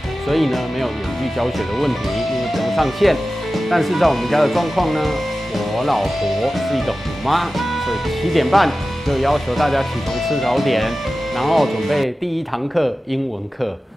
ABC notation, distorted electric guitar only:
X:1
M:4/4
L:1/8
Q:1/4=120
K:Am
V:1 name="Distorted electric guitar"
[E,A,B,E] [A,B,E] [E,A,B,E] [A,B,E] [E,A,B,E] [A,B,E] [E,A,B,E]2 | [A,,E,A,CE] [A,CE] [E,A,CE]3 [A,CE] [A,,E,A,CE] [A,CE] | [A,,E,A,CE] [A,CE] [E,A,CE]3 [A,CE] [A,,E,A,CE] [A,CE] | [G,,D,G,CD] [G,CD] [D,G,CD]3 [G,CD] [G,,D,G,CD] [E,A,B,E] |
[E,A,B,E] [A,B,E] [E,A,B,E]3 [A,B,E] [E,A,B,E] [A,B,E] | [A,,E,A,CE] [A,CE] [E,A,CE]3 [A,CE] [A,,E,A,CE] [A,CE] |]